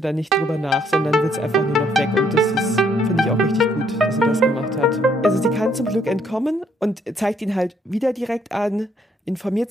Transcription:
0.31 3.57 A#2 medium
0.31 3.57 G3 medium
0.31 3.57 A3 medium
0.31 0.92 G4 loud
0.72 1.95 G5 medium
0.93 1.53 G4 medium
1.13 1.74 A4 medium
1.54 2.16 G4 medium
1.75 2.36 A4 medium
1.96 2.56 G5 loud
2.17 2.77 G4 medium
2.37 3.60 A4 medium
2.57 3.17 G5 medium
2.78 3.38 G4 medium
3.19 3.60 G5 medium
3.39 3.60 G4 medium
3.60 6.86 C3 medium
3.60 6.86 A#3 medium
3.60 6.86 D#4 medium
3.60 4.20 A#4 loud
4.01 5.23 D#5 medium
4.21 4.82 A#4 medium
4.42 5.03 C5 medium
4.83 5.43 A#4 medium
5.04 5.64 C5 medium
5.25 5.85 D#5 loud
5.45 6.06 A#4 medium
5.65 6.89 C5 medium
5.86 6.46 D#5 medium
6.07 6.67 A#4 loud
6.47 6.89 D#5 medium
6.68 6.89 A#4 medium

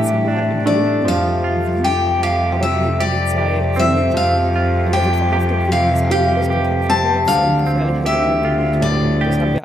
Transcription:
0.00 1.00 A2 medium
0.00 1.07 A2 medium
0.00 7.22 C3 medium
0.00 1.08 E3 medium
0.00 9.58 G3 medium
0.00 7.22 A3 medium
0.00 1.82 C4 medium
0.00 0.27 D4 soft
0.00 1.00 D4 medium
0.00 1.06 E4 medium
0.00 1.84 G4 medium
0.00 0.63 E5 medium
0.28 1.06 D4 medium
0.65 1.05 A3 medium
0.65 1.39 D4 medium
0.65 1.06 D5 medium
1.05 7.29 F2 medium
1.05 4.14 F3 medium
1.05 9.58 G4 medium
1.05 1.84 F5 medium
1.44 4.55 F4 soft
1.84 2.23 G4 medium
1.84 2.23 G5 medium
2.23 3.00 G4 medium
2.23 2.62 F5 medium
2.61 4.17 C3 medium
2.61 3.02 E5 medium
3.00 3.38 G4 medium
3.00 3.80 D5 medium
3.38 4.93 G4 medium
3.76 6.89 C4 medium
3.76 5.34 C4 medium
3.76 4.16 E5 medium
4.14 9.58 F3 medium
4.14 4.93 F5 medium
4.56 8.06 F4 medium
4.93 5.32 G4 medium
4.93 5.71 G5 medium
5.33 6.11 G4 medium
5.72 7.27 C3 medium
5.72 6.10 F5 medium
6.10 7.61 G4 medium
6.10 6.50 G4 medium
6.10 6.84 F5 medium
6.36 7.83 B4 soft
6.50 8.05 G4 medium
6.89 7.31 C4 medium
6.89 7.27 A5 medium
7.27 9.58 D2 medium
7.27 9.58 D3 medium
7.27 9.58 C4 medium
7.27 8.06 F5 medium
7.67 9.58 C4 medium
8.06 9.21 G4 medium
8.06 8.85 E5 medium
8.45 9.58 F4 medium
8.81 9.58 A2 medium
8.81 9.58 D5 medium
9.21 9.58 G4 medium

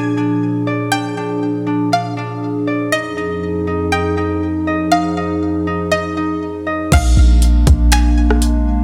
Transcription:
0.00 2.88 A#2 medium
0.00 2.88 F3 medium
0.00 0.17 D4 medium
0.00 2.88 D4 medium
0.00 6.88 G#4 medium
0.00 0.88 G#5 medium
0.17 0.91 D4 medium
0.67 2.52 D5 medium
0.92 1.17 D4 medium
0.92 1.88 G5 loud
1.17 1.66 D4 medium
1.67 1.92 D4 medium
1.92 2.17 D4 medium
1.92 2.89 F5 medium
2.17 2.98 D4 medium
2.67 2.98 D5 medium
2.92 6.88 F2 medium
2.92 6.88 F3 medium
2.92 3.16 D#4 medium
2.92 6.88 D#4 medium
2.92 3.88 D#5 loud
3.17 3.67 D#4 medium
3.67 3.92 D#4 medium
3.92 4.17 D#4 medium
3.92 4.88 G5 medium
4.17 4.91 D#4 medium
4.67 6.46 D#5 medium
4.92 5.17 D#4 medium
4.92 5.88 F5 medium
5.17 5.67 D#4 medium
5.67 5.92 D#4 medium
5.92 6.16 D#4 medium
5.92 6.88 D#5 medium
6.17 8.84 D#4 medium
6.67 8.45 D#5 medium
6.92 7.16 A#1 loud
6.92 8.84 G#3 medium
6.92 8.84 A#3 medium
6.92 8.84 D4 medium
6.92 7.89 F5 loud
6.92 kick loud
6.92 closed hi-hat medium
6.92 crash loud
7.17 7.65 A#1 loud
7.42 closed hi-hat medium
7.67 8.84 A#1 loud
7.67 kick loud
7.67 closed hi-hat medium
7.92 8.84 G#5 medium
7.92 finger snap loud
7.92 closed hi-hat medium
8.30 cross-stick medium
8.42 closed hi-hat medium

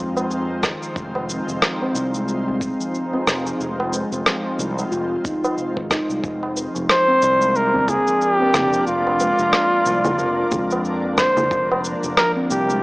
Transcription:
0.00 0.72 F2 medium
0.00 6.20 G#3 medium
0.00 6.19 C4 medium
0.00 6.19 D#4 medium
0.00 6.19 F4 medium
0.00 6.19 C5 medium
0.17 tabla na medium
0.17 cabasa soft
0.30 0.62 F3 medium
0.30 cabasa soft
0.49 tabla tin medium
0.63 0.82 D#3 medium
0.63 kick loud
0.63 cross-stick medium
0.63 cabasa medium
0.83 cabasa soft
0.96 1.38 F1 loud
0.96 1.14 F3 medium
0.96 kick loud
0.96 cabasa soft
1.15 tabla na medium
1.15 tabla tin medium
1.30 tabla tin soft
1.30 cabasa medium
1.48 1.58 F1 medium
1.48 1.80 F3 medium
1.48 cabasa soft
1.62 cross-stick medium
1.62 cabasa soft
1.81 1.95 C4 medium
1.81 tabla na soft
1.95 2.70 C2 loud
1.95 cabasa medium
2.14 2.45 G#3 medium
2.14 cabasa soft
2.28 cabasa soft
2.47 2.78 C4 medium
2.47 tabla ge medium
2.61 kick loud
2.61 tabla tin soft
2.61 cabasa medium
2.80 3.11 F3 medium
2.80 cabasa soft
2.95 cabasa soft
3.13 3.27 C4 medium
3.13 tabla na soft
3.13 tabla tin medium
3.27 3.51 F1 medium
3.27 cross-stick medium
3.27 cabasa medium
3.46 3.92 F3 medium
3.46 cabasa soft
3.60 4.02 F1 medium
3.60 cabasa soft
3.79 tabla na medium
3.79 tabla tin medium
3.93 4.04 G#3 medium
3.93 tabla tin soft
3.93 cabasa medium
4.12 4.22 F1 medium
4.12 cabasa soft
4.26 4.58 F3 medium
4.26 cross-stick medium
4.26 cabasa soft
4.59 4.83 C2 loud
4.59 4.91 F3 medium
4.59 cabasa medium
4.78 tabla na soft
4.78 cabasa soft
4.92 5.16 F1 medium
4.92 5.10 F4 loud
4.92 cabasa soft
5.24 5.43 D#4 medium
5.24 kick loud
5.24 tabla ge medium
5.24 cabasa medium
5.44 tabla na medium
5.44 cabasa soft
5.57 5.75 C3 medium
5.57 cabasa soft
5.77 5.98 G#1 medium
5.77 kick medium
5.77 tabla tin soft
5.91 6.08 D#4 medium
5.91 kick loud
5.91 cross-stick medium
5.91 cabasa medium
6.10 6.19 C2 medium
6.10 cabasa soft
6.23 6.66 F1 medium
6.23 6.42 F3 medium
6.23 12.83 F3 medium
6.23 12.83 A#3 medium
6.23 12.83 D4 medium
6.23 12.83 A#4 medium
6.23 11.47 D5 medium
6.23 kick loud
6.23 cabasa soft
6.43 tabla na medium
6.43 tabla tin medium
6.57 tabla tin soft
6.57 cabasa medium
6.75 6.85 F1 medium
6.75 7.06 F3 medium
6.75 cabasa soft
6.89 7.58 C5 loud
6.89 cross-stick medium
6.89 cabasa soft
7.08 7.22 C4 medium
7.08 tabla na soft
7.22 7.98 C2 loud
7.22 cabasa medium
7.41 7.73 G#3 medium
7.41 cabasa soft
7.55 7.91 A#4 loud
7.55 cabasa soft
7.73 8.05 C4 medium
7.73 tabla ge medium
7.88 8.24 G#4 loud
7.88 kick medium
7.88 low conga medium
7.88 cabasa medium
8.07 8.38 F3 medium
8.07 cabasa soft
8.21 8.87 G4 loud
8.21 cabasa soft
8.40 8.54 C4 medium
8.40 tabla na soft
8.40 tabla tin soft
8.54 8.79 F1 medium
8.54 cross-stick medium
8.54 low conga medium
8.54 cabasa medium
8.73 9.19 F3 medium
8.73 cabasa soft
8.87 9.30 F1 medium
8.87 10.88 F4 loud
8.87 cabasa soft
9.06 tabla na medium
9.06 tabla tin soft
9.20 9.31 G#3 medium
9.20 tabla tin medium
9.20 cabasa medium
9.39 9.49 F1 medium
9.39 cabasa soft
9.53 9.85 F3 medium
9.53 cross-stick medium
9.53 cabasa soft
9.86 10.10 C2 medium
9.86 10.18 F3 medium
9.86 cabasa medium
10.05 tabla na medium
10.05 low conga medium
10.05 cabasa soft
10.19 10.44 F1 medium
10.19 10.37 F4 loud
10.19 cabasa soft
10.51 11.27 F2 medium
10.51 10.63 G#3 medium
10.51 kick loud
10.51 low conga medium
10.51 tabla ge medium
10.51 cabasa medium
10.71 tabla na medium
10.71 cabasa soft
10.85 11.17 F3 medium
10.85 cabasa soft
11.04 tabla tin medium
11.18 11.36 D3 medium
11.18 11.80 C5 loud
11.18 kick loud
11.18 cross-stick medium
11.18 cabasa medium
11.37 low conga medium
11.37 cabasa soft
11.51 11.93 F1 loud
11.51 11.69 F3 medium
11.51 12.83 C5 medium
11.51 kick loud
11.51 cabasa soft
11.71 tabla na medium
11.71 tabla tin soft
11.84 tabla tin medium
11.84 cabasa medium
12.03 12.13 F1 medium
12.03 12.34 F3 medium
12.03 cabasa soft
12.17 12.32 A#4 loud
12.17 cross-stick medium
12.17 cabasa soft
12.36 12.49 C4 medium
12.36 tabla na soft
12.51 12.83 C2 loud
12.51 12.83 G4 medium
12.51 cabasa medium
12.69 12.83 G#3 medium
12.69 cabasa soft

